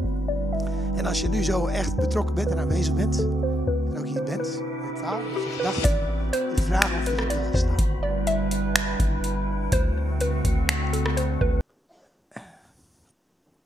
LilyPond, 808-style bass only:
\new Staff \with { instrumentName = "808-style bass" } { \clef bass \time 4/4 \key a \dorian \tempo 4 = 124 g,,2~ g,,8 g,,4. | d,4. d,2 d,8 | r1 | a,,4 r8 a,,2 e,8 |
g,,2~ g,,8 g,,4. | d,4. d,2 d,8 | }